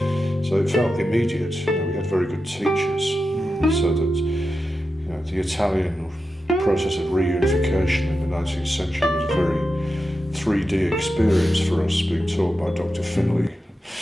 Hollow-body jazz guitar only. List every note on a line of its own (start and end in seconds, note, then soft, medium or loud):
0.00 0.77 C5 medium
0.74 1.40 A#4 medium
1.40 1.67 A4 medium
1.68 2.66 A4 medium
2.66 3.64 G4 medium
3.63 4.53 F4 medium
6.50 7.18 G4 medium
7.18 7.42 F4 medium
7.42 8.53 A4 medium
8.53 9.07 G4 medium
9.02 9.29 D5 medium
9.29 9.33 A#4 medium
9.29 10.89 C5 medium
10.92 11.84 A#4 medium